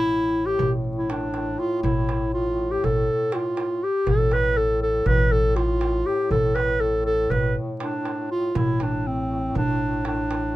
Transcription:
Already playing: upright bass A1, duduk A2, clarinet E4
0.46 clarinet G4
0.59 upright bass A1, darbuka dum
0.84 darbuka ka
0.97 clarinet E4
1.10 clarinet D4, darbuka tek
1.34 darbuka tek
1.59 clarinet F4
1.83 upright bass A1, clarinet E4, darbuka dum
2.09 darbuka tek
2.34 clarinet F4
2.58 darbuka ka
2.71 clarinet G4
2.84 upright bass A1, clarinet A4, darbuka dum
2.96 darbuka ka
3.07 darbuka ka
3.32 clarinet F4, darbuka tek
3.57 darbuka tek
3.83 clarinet G4
4.07 upright bass A1, duduk A2, clarinet A4, darbuka dum
4.31 clarinet B4, darbuka tek
4.57 clarinet A4
4.82 clarinet A4
5.06 upright bass A1, clarinet B4, darbuka dum
5.32 clarinet A4, darbuka ka
5.56 clarinet F4, darbuka tek
5.81 darbuka tek
6.06 clarinet G4
6.31 upright bass A1, clarinet A4, darbuka dum
6.55 clarinet B4, darbuka tek
6.81 clarinet A4
7.06 clarinet A4
7.30 upright bass A1, clarinet B4, darbuka dum
7.56 darbuka ka
7.80 clarinet D4, darbuka tek
8.05 darbuka tek
8.31 clarinet F4
8.54 upright bass A1, duduk A2, clarinet E4, darbuka dum
8.80 clarinet D4, darbuka tek
9.07 clarinet C4
9.55 upright bass A1, clarinet D4, darbuka dum
9.81 darbuka ka
10.05 clarinet D4, darbuka tek
10.31 darbuka tek

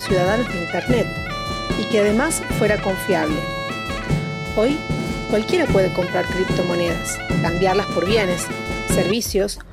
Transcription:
Already playing: bagpipes A2
0.06 bagpipes C#5 E5, concert bass drum, snare
0.30 snare
0.46 bagpipes E5 F#5, snare
0.70 bagpipes F#5
0.79 bagpipes G#5
0.83 bagpipes F#5
0.90 bagpipes E5, concert bass drum, snare
1.26 bagpipes D5 F#5, snare
1.50 snare
1.70 bagpipes C#5, concert bass drum, snare
1.90 snare
1.99 bagpipes B4 E5
2.10 bagpipes A4, snare
2.30 snare
2.43 bagpipes B4
2.50 bagpipes A4, concert bass drum, snare
2.79 bagpipes C#5 E5
2.89 bagpipes B4, snare
3.10 snare
3.23 bagpipes D5
3.30 bagpipes C#5, concert bass drum, snare
3.69 bagpipes E5, snare
3.90 bagpipes C#5, snare
3.98 bagpipes E5
4.02 bagpipes B4
4.09 bagpipes A4, concert bass drum, snare
4.50 snare
4.69 snare
4.90 concert bass drum, snare
5.10 snare
5.29 snare
5.49 snare
5.65 bagpipes B4
5.69 bagpipes A4, concert bass drum, snare
6.03 bagpipes C#5
6.08 bagpipes B4, snare
6.30 snare
6.48 bagpipes C#5, concert bass drum, snare
6.70 snare
6.88 bagpipes E5, snare
7.09 bagpipes F#5
7.15 bagpipes E5
7.20 bagpipes F#5
7.29 bagpipes E5, concert bass drum, snare
7.69 bagpipes D5, snare
7.90 snare
8.06 bagpipes C#5 E5, concert bass drum, snare
8.16 bagpipes B4
8.24 bagpipes C#5
8.30 snare
8.39 bagpipes E5
8.44 bagpipes B4
8.50 bagpipes A4, snare
8.70 snare
8.90 bagpipes C#5, concert bass drum, snare

